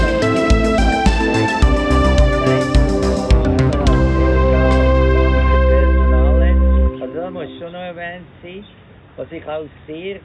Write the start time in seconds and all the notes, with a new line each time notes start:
Already playing: A3 C4 E4 C5
0.08 E4, closed hi-hat
0.22 A2 C4 E4 A4 E5, closed hi-hat
0.36 E4, closed hi-hat
0.50 A1 A3, kick, closed hi-hat
0.64 A3, closed hi-hat
0.78 A1 G5, closed hi-hat
0.92 A3, closed hi-hat
1.06 A1 A5, kick, snare
1.20 C4 E4 A4, closed hi-hat
1.34 A2 C5 A5, closed hi-hat
1.48 E5, closed hi-hat
1.62 C2 C3 G3 C4 D4 G4 D5, kick, closed hi-hat
1.76 G3, closed hi-hat
1.90 C2 C4, closed hi-hat
2.04 C2 G3, closed hi-hat
2.18 C2 C4, kick, closed hi-hat
2.32 D4, closed hi-hat
2.46 C3 C4 D4 G4, closed hi-hat
2.60 D4, closed hi-hat
2.75 C2 G3, kick, closed hi-hat
2.88 G3, closed hi-hat
3.03 C2, closed hi-hat
3.17 G3, closed hi-hat
3.30 C2, kick, high tom
3.45 C4 D4 G4, mid tom
3.59 C3 C5, mid tom
3.73 D5, floor tom
3.81 G3
3.85 C2 C3 C4 E4 G4 C5, kick, ride
3.93 E4
4.71 cross-stick